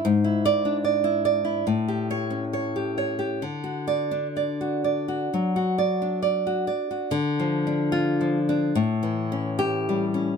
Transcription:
\new Staff \with { instrumentName = "Nylon-string guitar" } { \time 4/4 \key d \major \tempo 4 = 72 << { r8 d''8 r4. cis''8 r4 | r8 d''8 r2. | \key d \minor r4 f'8 r4. g'8 r8 | } \\ { gis,16 e'8 d'16 d''16 e'16 d''16 e'16 a,16 g'8 cis'16 cis''16 g'16 cis''16 g'16 | d16 fis'8 d'16 d''16 fis'16 d''16 fis'16 fis16 fis'16 d''16 d'16 d''16 fis'16 d''16 fis'16 | \tuplet 3/2 { d8 f8 d'8~ d'8 f8 d'8 a,8 e8 cis'8~ cis'8 g8 cis'8 } | } >> }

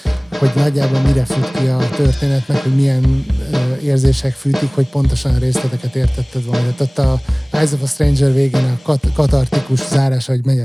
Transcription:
\new DrumStaff \with { instrumentName = "Drums" } \drummode { \time 4/4 \tempo 4 = 120 <bd sn>8 sn16 sn16 sn8 sn16 sn16 <bd sn>8 sn16 sn16 sn8 sn16 sn16 | <cymc bd>8 hho8 <hho sn>8 hho8 <hho bd>8 <hho bd>8 <hho sn>8 hho8 | <hho bd>8 hho8 <hho sn>8 hho8 <hho bd>8 <hho bd>8 <hho sn>8 hho8 | <hho bd>8 hho8 <hho sn>8 hho8 <hho bd>8 <hho bd>8 <hho sn>8 hho8 |
<hho bd>8 hho8 <hho sn>8 hho8 <hho bd>8 <hho bd>8 <hho sn>8 sn16 sn16 | }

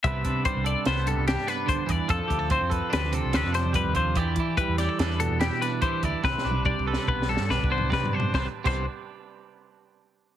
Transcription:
<<
  \new Staff \with { instrumentName = "Clean electric guitar" } { \time 5/4 \key c \major \tempo 4 = 144 e''4 c''8 d''8 c''8 a'8 g'8 b'8 c''8 d''8 | a'4 c''8 b'8 b'8 a'8 b'8 c''8 b'8 c''8 | d''4 b'8 d''8 b'8 a'8 g'8 b'8 c''8 d''8 | b'4 d''8 b'8 b'8 a'8 b'8 c''8 b'8 c''8 |
c''16 r8 c''8 r2. r8. | }
  \new Staff \with { instrumentName = "Clean electric guitar" } { \time 5/4 \key c \major << { <g b d' b'>8 d'4 a'8 b4 d'8 b4. | a'8 g'16 a'8. a'8 d'4 a'8 d'4. | g'8 e'4 g'16 a'16 d'4 e'8 d'8 g'8 e'8 | b'8 d'4 a'8 b4 d'8 b8 d''8 d'8 |
<g b d' b'>16 r8 <g b d' b'>8 r2. r8. | } \\ { c4 g4. g,4. d8 e8 | f4 c'4. c4. g8 f8 | e4 g4. b,4. e4 | c4 g4. g,4. c4 |
c16 r8 c8 r2. r8. | } >> }
  \new Staff \with { instrumentName = "Picked electric bass" } { \clef bass \time 5/4 \key c \major c,8 c8 r16 c,8 r16 c,8. c,8 r4 r16 e,16 r16 | f,16 r16 d,8. f,8 r16 d,8. c,16 d,16 f,8 f,16 f,16 ees,8. | e,8 e8 r16 e,8 r16 e,8. e,8 r4 r16 d,16 r16 | c,16 r16 b,,8. c,8 r16 b,,8. g,16 b,,16 c,8 c,16 c,16 g,8. |
c,16 r8 c,8 r2. r8. | }
  \new DrumStaff \with { instrumentName = "Drums" } \drummode { \time 5/4 <hh bd>8 <hh bd>8 <hh bd>8 hh8 <hh sn>8 hh8 <hh sn>8 <hh sn>8 <hh bd>8 <hh bd>8 | <hh bd>8 <hh bd>8 <hh bd>8 <hh bd>8 <hh sn>8 hh8 <hh sn>8 <hh sn>8 <hh bd>8 <hh bd>8 | <hh bd>8 <hh bd>8 <hh bd>8 <hh sn>8 <hh sn>8 hh8 <hh sn>8 <hh sn>8 <hh bd>8 <hh bd>8 | \tuplet 3/2 { <bd sn>8 sn8 tommh8 <bd tommh>8 bd8 sn8 bd8 sn8 sn8 sn8 bd8 tomfh8 <bd sn>8 tomfh8 tomfh8 } |
<bd sn>8. <cymc bd>16 r4 r4 r4 r4 | }
>>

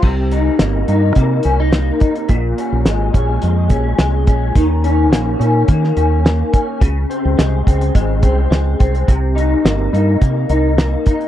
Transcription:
<<
  \new Staff \with { instrumentName = "Clean electric guitar" } { \time 4/4 \key c \phrygian \tempo 4 = 106 c8 ees'8 bes8 ees'8 bes8 des'16 ees'16 bes8 ees'8 | bes,8 des'8 aes8 des'8 aes8 des'8 aes8 des'8 | ees8 des'8 bes8 des'8 bes8 des'8 bes8 des'8 | des8 c'8 aes8 c'8 aes8 c'8 aes8 c'8 |
c8 ees'8 bes8 ees'8 bes8 ees'8 bes8 ees'8 | }
  \new Staff \with { instrumentName = "Fingered electric bass" } { \clef bass \time 4/4 \key c \phrygian c,4 g,,8 g,8 c8 c,4 r8 | bes,,8 r16 bes,,16 aes,,8 bes,,8 f,8 bes,,8 c,8 bes,,8 | ees,4 bes,,8 bes,8 ees8 ees,4 r8 | des,8 r16 des,16 c,8 des,8 aes,,8 c,8 des,8 c,8 |
c,4 g,,8 g,8 c8 c,4 r8 | }
  \new DrumStaff \with { instrumentName = "Drums" } \drummode { \time 4/4 <cymc bd>8 hh8 <hh sn>8 hh8 <hh bd>8 hh8 <hh sn>8 <hh bd>16 hh16 | <hh bd>8 hh8 <hh sn>8 <hh bd>8 hh8 <hh bd>8 <hh sn>8 <hh bd>8 | <hh bd>8 hh8 <hh sn>8 hh8 <hh bd>16 sn16 hh8 <hh sn>8 <hh bd>8 | <hh bd>8 hh8 <hh sn>8 <hh bd>16 hh16 <hh bd>8 <hh bd>8 <hh sn>8 <hh bd>16 hh16 |
<hh bd>8 hh8 <hh sn>8 hh8 <hh bd>8 hh8 <hh sn>8 <hh bd>16 hh16 | }
>>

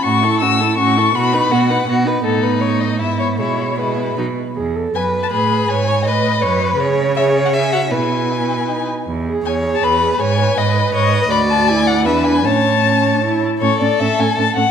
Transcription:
<<
  \new Staff \with { instrumentName = "Violin" } { \time 3/4 \key e \major \tempo 4 = 160 cis'''4 e'''4 cis'''4 | b''4 fis''4 r4 | a'8 b'8 cis''8 dis''8 e''8 cis''8 | cis''4 b'4. r8 |
r4 gis''8. a''16 b''4 | gis''4 dis''4 cis''8. b'16 | r4 e''8. fis''16 gis''8 fis''8 | gis''2~ gis''8 r8 |
r4 gis''8. a''16 b''4 | gis''4 dis''4 cis''8. b'16 | \key a \major b''8 a''8 gis''8 fis''8 e''8 gis''8 | a''2~ a''8 r8 |
cis''8 d''8 e''8 gis''8 a''8 fis''8 | }
  \new Staff \with { instrumentName = "Violin" } { \time 3/4 \key e \major fis'8 a'8 fis'8 a'8 fis'8 a'8 | fis'8 b'8 fis'8 b'8 fis'8 b'8 | dis'2 e'4 | e'4 e'4 dis'8 r8 |
r4 b'4 gis'4 | cis''4 b'2 | cis''4 cis''4 e''4 | b'2~ b'8 r8 |
r4 cis''4 b'4 | cis''4 b'4 dis''4 | \key a \major d''2 b'4 | cis''2~ cis''8 r8 |
a'2. | }
  \new Staff \with { instrumentName = "Viola" } { \time 3/4 \key e \major cis'8 e'8 cis'8 e'8 cis'8 e'8 | b8 dis'8 b8 dis'8 b8 dis'8 | b2 b4 | gis4 gis4 fis8 r8 |
gis'8 a'8 b'2 | b'8 cis''8 b'4 b'4 | gis'4 gis'4 gis'8 fis'8 | e'2 dis'8 r8 |
r8 gis'4 gis'4 gis'8 | b'8 b'4 b'4 b'8 | \key a \major fis'4 e'4 d'4 | cis'4 cis'8. d'16 e'4 |
cis'8 cis'8 cis'8 cis'8 cis'8 cis'8 | }
  \new Staff \with { instrumentName = "Cello" } { \clef bass \time 3/4 \key e \major a,4 a,4 a,4 | b,4 b,4 b,4 | a,2 gis,4 | b,2 b,8 r8 |
e,4 fis,4 a,4 | gis,4 a,4 fis,4 | cis2. | b,2~ b,8 r8 |
e,4 e,4 e,4 | gis,4 gis,4 gis,4 | \key a \major d,2 e,4 | a,2~ a,8 r8 |
a,8 a,8 a,8 a,8 a,8 a,8 | }
>>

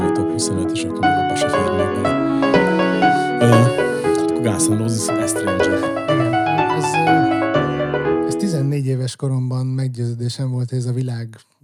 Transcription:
<<
  \new Staff \with { instrumentName = "Grand piano" } { \time 2/4 \key a \major \tempo 4 = 120 gis'4 r4 | fis''8. d''16 cis''8 d''8 | e''8. cis''16 b'8 cis''8 | fis''8. d''16 cis''8 b'8 |
gis'4 r4 | e''16 d''16 b'16 cis''16 b'16 d''16 cis''16 e''16 | d''16 e''16 fis''16 gis''16 a''16 b''16 a''16 gis''16 | fis''8 e''16 cis''16 d''8 d''16 b'16 |
gis'4 r4 | }
  \new Staff \with { instrumentName = "Grand piano" } { \time 2/4 \key a \major e16 e'16 b16 gis16 e16 e'16 b16 gis16 | d16 fis'16 d'16 a16 gis16 fis'16 d'16 b16 | cis16 e'16 cis'16 gis16 fis16 e'16 cis'16 a16 | d16 fis'16 b16 a16 d16 fis'16 b16 a16 |
e16 e'16 b16 gis16 e16 e'16 b16 gis16 | a,4 <cis' e'>4 | a,4 <d' fis'>4 | <a, cis' e'>4 <d, b fis'>4 |
<e b e'>4 r4 | }
>>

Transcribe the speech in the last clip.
vagy top 25, és akkor még abba se férnék bele. Ö, hát akkor Guns N' Roses, Estranged. Igen, ez, ez 14 éves koromban meggyőződésem volt, ez a világ